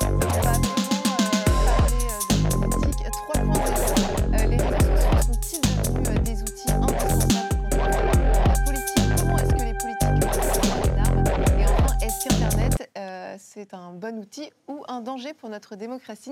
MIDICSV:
0, 0, Header, 1, 5, 480
1, 0, Start_track
1, 0, Key_signature, -4, "minor"
1, 0, Tempo, 416667
1, 1689, Time_signature, 4, 2, 24, 8
1, 14709, End_track
2, 0, Start_track
2, 0, Title_t, "Ambient pad"
2, 0, Program_c, 0, 92
2, 0, Note_on_c, 0, 84, 96
2, 2640, Note_on_c, 0, 80, 96
2, 2664, Note_off_c, 0, 84, 0
2, 5538, Note_on_c, 0, 79, 93
2, 5709, Note_off_c, 0, 80, 0
2, 14709, Note_off_c, 0, 79, 0
2, 14709, End_track
3, 0, Start_track
3, 0, Title_t, "Wobble bass"
3, 0, Program_c, 1, 39
3, 9, Note_on_c, 1, 31, 101
3, 231, Note_off_c, 1, 31, 0
3, 488, Note_on_c, 1, 29, 95
3, 729, Note_off_c, 1, 29, 0
3, 2649, Note_on_c, 1, 32, 100
3, 2872, Note_off_c, 1, 32, 0
3, 2887, Note_on_c, 1, 29, 94
3, 3351, Note_off_c, 1, 29, 0
3, 3849, Note_on_c, 1, 31, 98
3, 4072, Note_off_c, 1, 31, 0
3, 4810, Note_on_c, 1, 29, 93
3, 5272, Note_off_c, 1, 29, 0
3, 6490, Note_on_c, 1, 32, 97
3, 6712, Note_off_c, 1, 32, 0
3, 6730, Note_on_c, 1, 29, 94
3, 7192, Note_off_c, 1, 29, 0
3, 7690, Note_on_c, 1, 31, 97
3, 7912, Note_off_c, 1, 31, 0
3, 8169, Note_on_c, 1, 29, 99
3, 8392, Note_off_c, 1, 29, 0
3, 10329, Note_on_c, 1, 32, 98
3, 10552, Note_off_c, 1, 32, 0
3, 10569, Note_on_c, 1, 29, 97
3, 11031, Note_off_c, 1, 29, 0
3, 11529, Note_on_c, 1, 31, 95
3, 11751, Note_off_c, 1, 31, 0
3, 12489, Note_on_c, 1, 29, 97
3, 12951, Note_off_c, 1, 29, 0
3, 14168, Note_on_c, 1, 32, 102
3, 14391, Note_off_c, 1, 32, 0
3, 14408, Note_on_c, 1, 29, 97
3, 14709, Note_off_c, 1, 29, 0
3, 14709, End_track
4, 0, Start_track
4, 0, Title_t, "Wobble bass"
4, 0, Program_c, 2, 39
4, 249, Note_on_c, 2, 41, 96
4, 471, Note_off_c, 2, 41, 0
4, 1688, Note_on_c, 2, 29, 96
4, 2151, Note_off_c, 2, 29, 0
4, 4088, Note_on_c, 2, 27, 95
4, 4791, Note_off_c, 2, 27, 0
4, 5289, Note_on_c, 2, 31, 99
4, 5399, Note_off_c, 2, 31, 0
4, 5421, Note_on_c, 2, 29, 99
4, 5511, Note_off_c, 2, 29, 0
4, 5529, Note_on_c, 2, 29, 96
4, 5992, Note_off_c, 2, 29, 0
4, 7929, Note_on_c, 2, 27, 95
4, 8151, Note_off_c, 2, 27, 0
4, 8888, Note_on_c, 2, 29, 101
4, 9351, Note_off_c, 2, 29, 0
4, 9369, Note_on_c, 2, 29, 101
4, 9831, Note_off_c, 2, 29, 0
4, 11768, Note_on_c, 2, 27, 99
4, 12471, Note_off_c, 2, 27, 0
4, 12968, Note_on_c, 2, 31, 98
4, 13079, Note_off_c, 2, 31, 0
4, 13099, Note_on_c, 2, 29, 101
4, 13191, Note_off_c, 2, 29, 0
4, 13209, Note_on_c, 2, 29, 98
4, 13671, Note_off_c, 2, 29, 0
4, 14709, End_track
5, 0, Start_track
5, 0, Title_t, "Drums"
5, 9, Note_on_c, 9, 42, 52
5, 9, Note_on_c, 9, 82, 60
5, 124, Note_off_c, 9, 42, 0
5, 124, Note_off_c, 9, 82, 0
5, 249, Note_on_c, 9, 42, 82
5, 364, Note_off_c, 9, 42, 0
5, 381, Note_on_c, 9, 82, 55
5, 488, Note_on_c, 9, 46, 100
5, 496, Note_off_c, 9, 82, 0
5, 604, Note_off_c, 9, 46, 0
5, 621, Note_on_c, 9, 82, 80
5, 729, Note_on_c, 9, 38, 68
5, 729, Note_on_c, 9, 42, 81
5, 736, Note_off_c, 9, 82, 0
5, 844, Note_off_c, 9, 38, 0
5, 844, Note_off_c, 9, 42, 0
5, 889, Note_on_c, 9, 38, 78
5, 969, Note_on_c, 9, 42, 54
5, 1004, Note_off_c, 9, 38, 0
5, 1050, Note_on_c, 9, 38, 83
5, 1084, Note_off_c, 9, 42, 0
5, 1165, Note_off_c, 9, 38, 0
5, 1209, Note_on_c, 9, 38, 93
5, 1209, Note_on_c, 9, 42, 83
5, 1324, Note_off_c, 9, 38, 0
5, 1324, Note_off_c, 9, 42, 0
5, 1369, Note_on_c, 9, 38, 97
5, 1449, Note_on_c, 9, 42, 53
5, 1484, Note_off_c, 9, 38, 0
5, 1528, Note_on_c, 9, 38, 105
5, 1564, Note_off_c, 9, 42, 0
5, 1644, Note_off_c, 9, 38, 0
5, 1688, Note_on_c, 9, 42, 82
5, 1688, Note_on_c, 9, 49, 75
5, 1689, Note_on_c, 9, 36, 120
5, 1803, Note_off_c, 9, 42, 0
5, 1803, Note_off_c, 9, 49, 0
5, 1804, Note_off_c, 9, 36, 0
5, 1929, Note_on_c, 9, 42, 54
5, 2044, Note_off_c, 9, 42, 0
5, 2060, Note_on_c, 9, 36, 108
5, 2169, Note_on_c, 9, 42, 87
5, 2176, Note_off_c, 9, 36, 0
5, 2284, Note_off_c, 9, 42, 0
5, 2301, Note_on_c, 9, 82, 51
5, 2408, Note_on_c, 9, 46, 99
5, 2416, Note_off_c, 9, 82, 0
5, 2524, Note_off_c, 9, 46, 0
5, 2541, Note_on_c, 9, 82, 78
5, 2649, Note_on_c, 9, 38, 118
5, 2649, Note_on_c, 9, 42, 84
5, 2656, Note_off_c, 9, 82, 0
5, 2764, Note_off_c, 9, 38, 0
5, 2764, Note_off_c, 9, 42, 0
5, 2889, Note_on_c, 9, 42, 55
5, 2889, Note_on_c, 9, 82, 75
5, 3004, Note_off_c, 9, 42, 0
5, 3004, Note_off_c, 9, 82, 0
5, 3128, Note_on_c, 9, 42, 85
5, 3244, Note_off_c, 9, 42, 0
5, 3261, Note_on_c, 9, 36, 64
5, 3368, Note_on_c, 9, 42, 58
5, 3376, Note_off_c, 9, 36, 0
5, 3484, Note_off_c, 9, 42, 0
5, 3609, Note_on_c, 9, 42, 83
5, 3724, Note_off_c, 9, 42, 0
5, 3849, Note_on_c, 9, 42, 55
5, 3849, Note_on_c, 9, 82, 57
5, 3964, Note_off_c, 9, 42, 0
5, 3964, Note_off_c, 9, 82, 0
5, 4088, Note_on_c, 9, 42, 81
5, 4204, Note_off_c, 9, 42, 0
5, 4220, Note_on_c, 9, 82, 52
5, 4329, Note_on_c, 9, 46, 100
5, 4335, Note_off_c, 9, 82, 0
5, 4444, Note_off_c, 9, 46, 0
5, 4461, Note_on_c, 9, 82, 78
5, 4568, Note_on_c, 9, 38, 121
5, 4568, Note_on_c, 9, 42, 86
5, 4576, Note_off_c, 9, 82, 0
5, 4684, Note_off_c, 9, 38, 0
5, 4684, Note_off_c, 9, 42, 0
5, 4809, Note_on_c, 9, 36, 65
5, 4809, Note_on_c, 9, 42, 57
5, 4924, Note_off_c, 9, 42, 0
5, 4925, Note_off_c, 9, 36, 0
5, 5049, Note_on_c, 9, 42, 85
5, 5164, Note_off_c, 9, 42, 0
5, 5289, Note_on_c, 9, 42, 56
5, 5404, Note_off_c, 9, 42, 0
5, 5529, Note_on_c, 9, 36, 127
5, 5529, Note_on_c, 9, 42, 84
5, 5644, Note_off_c, 9, 36, 0
5, 5644, Note_off_c, 9, 42, 0
5, 5769, Note_on_c, 9, 42, 55
5, 5884, Note_off_c, 9, 42, 0
5, 5901, Note_on_c, 9, 36, 109
5, 6009, Note_on_c, 9, 42, 83
5, 6016, Note_off_c, 9, 36, 0
5, 6124, Note_off_c, 9, 42, 0
5, 6141, Note_on_c, 9, 82, 53
5, 6250, Note_on_c, 9, 46, 94
5, 6256, Note_off_c, 9, 82, 0
5, 6365, Note_off_c, 9, 46, 0
5, 6381, Note_on_c, 9, 82, 77
5, 6490, Note_on_c, 9, 38, 127
5, 6490, Note_on_c, 9, 42, 82
5, 6497, Note_off_c, 9, 82, 0
5, 6605, Note_off_c, 9, 38, 0
5, 6605, Note_off_c, 9, 42, 0
5, 6730, Note_on_c, 9, 42, 57
5, 6730, Note_on_c, 9, 82, 79
5, 6845, Note_off_c, 9, 42, 0
5, 6845, Note_off_c, 9, 82, 0
5, 6969, Note_on_c, 9, 42, 82
5, 7084, Note_off_c, 9, 42, 0
5, 7101, Note_on_c, 9, 36, 64
5, 7210, Note_on_c, 9, 42, 57
5, 7216, Note_off_c, 9, 36, 0
5, 7325, Note_off_c, 9, 42, 0
5, 7450, Note_on_c, 9, 42, 80
5, 7565, Note_off_c, 9, 42, 0
5, 7689, Note_on_c, 9, 42, 52
5, 7689, Note_on_c, 9, 82, 63
5, 7804, Note_off_c, 9, 42, 0
5, 7804, Note_off_c, 9, 82, 0
5, 7929, Note_on_c, 9, 42, 79
5, 8044, Note_off_c, 9, 42, 0
5, 8060, Note_on_c, 9, 82, 55
5, 8168, Note_on_c, 9, 46, 90
5, 8176, Note_off_c, 9, 82, 0
5, 8283, Note_off_c, 9, 46, 0
5, 8300, Note_on_c, 9, 82, 83
5, 8408, Note_on_c, 9, 38, 127
5, 8408, Note_on_c, 9, 42, 82
5, 8415, Note_off_c, 9, 82, 0
5, 8524, Note_off_c, 9, 38, 0
5, 8524, Note_off_c, 9, 42, 0
5, 8649, Note_on_c, 9, 36, 64
5, 8649, Note_on_c, 9, 42, 53
5, 8764, Note_off_c, 9, 36, 0
5, 8764, Note_off_c, 9, 42, 0
5, 8888, Note_on_c, 9, 42, 79
5, 9003, Note_off_c, 9, 42, 0
5, 9128, Note_on_c, 9, 42, 52
5, 9243, Note_off_c, 9, 42, 0
5, 9369, Note_on_c, 9, 36, 122
5, 9369, Note_on_c, 9, 42, 76
5, 9484, Note_off_c, 9, 36, 0
5, 9484, Note_off_c, 9, 42, 0
5, 9609, Note_on_c, 9, 42, 50
5, 9724, Note_off_c, 9, 42, 0
5, 9741, Note_on_c, 9, 36, 106
5, 9848, Note_on_c, 9, 42, 77
5, 9856, Note_off_c, 9, 36, 0
5, 9964, Note_off_c, 9, 42, 0
5, 9980, Note_on_c, 9, 82, 56
5, 10088, Note_on_c, 9, 46, 93
5, 10096, Note_off_c, 9, 82, 0
5, 10203, Note_off_c, 9, 46, 0
5, 10220, Note_on_c, 9, 82, 84
5, 10329, Note_on_c, 9, 38, 121
5, 10329, Note_on_c, 9, 42, 78
5, 10336, Note_off_c, 9, 82, 0
5, 10444, Note_off_c, 9, 38, 0
5, 10444, Note_off_c, 9, 42, 0
5, 10568, Note_on_c, 9, 42, 52
5, 10568, Note_on_c, 9, 82, 84
5, 10683, Note_off_c, 9, 42, 0
5, 10683, Note_off_c, 9, 82, 0
5, 10808, Note_on_c, 9, 42, 76
5, 10923, Note_off_c, 9, 42, 0
5, 10941, Note_on_c, 9, 36, 62
5, 11048, Note_on_c, 9, 42, 53
5, 11057, Note_off_c, 9, 36, 0
5, 11163, Note_off_c, 9, 42, 0
5, 11288, Note_on_c, 9, 42, 75
5, 11403, Note_off_c, 9, 42, 0
5, 11528, Note_on_c, 9, 42, 51
5, 11528, Note_on_c, 9, 82, 64
5, 11643, Note_off_c, 9, 42, 0
5, 11643, Note_off_c, 9, 82, 0
5, 11767, Note_on_c, 9, 42, 77
5, 11883, Note_off_c, 9, 42, 0
5, 11899, Note_on_c, 9, 82, 57
5, 12007, Note_on_c, 9, 46, 96
5, 12015, Note_off_c, 9, 82, 0
5, 12122, Note_off_c, 9, 46, 0
5, 12139, Note_on_c, 9, 82, 85
5, 12247, Note_on_c, 9, 38, 117
5, 12247, Note_on_c, 9, 42, 76
5, 12255, Note_off_c, 9, 82, 0
5, 12362, Note_off_c, 9, 38, 0
5, 12362, Note_off_c, 9, 42, 0
5, 12487, Note_on_c, 9, 42, 50
5, 12489, Note_on_c, 9, 36, 59
5, 12602, Note_off_c, 9, 42, 0
5, 12604, Note_off_c, 9, 36, 0
5, 12727, Note_on_c, 9, 42, 79
5, 12842, Note_off_c, 9, 42, 0
5, 12967, Note_on_c, 9, 42, 52
5, 13083, Note_off_c, 9, 42, 0
5, 13207, Note_on_c, 9, 42, 75
5, 13209, Note_on_c, 9, 36, 115
5, 13323, Note_off_c, 9, 42, 0
5, 13324, Note_off_c, 9, 36, 0
5, 13447, Note_on_c, 9, 42, 52
5, 13562, Note_off_c, 9, 42, 0
5, 13580, Note_on_c, 9, 36, 99
5, 13688, Note_on_c, 9, 42, 78
5, 13696, Note_off_c, 9, 36, 0
5, 13803, Note_off_c, 9, 42, 0
5, 13820, Note_on_c, 9, 82, 56
5, 13928, Note_on_c, 9, 46, 98
5, 13935, Note_off_c, 9, 82, 0
5, 14043, Note_off_c, 9, 46, 0
5, 14059, Note_on_c, 9, 82, 82
5, 14167, Note_on_c, 9, 38, 114
5, 14167, Note_on_c, 9, 42, 81
5, 14175, Note_off_c, 9, 82, 0
5, 14282, Note_off_c, 9, 38, 0
5, 14282, Note_off_c, 9, 42, 0
5, 14407, Note_on_c, 9, 42, 53
5, 14407, Note_on_c, 9, 82, 82
5, 14523, Note_off_c, 9, 42, 0
5, 14523, Note_off_c, 9, 82, 0
5, 14647, Note_on_c, 9, 42, 80
5, 14709, Note_off_c, 9, 42, 0
5, 14709, End_track
0, 0, End_of_file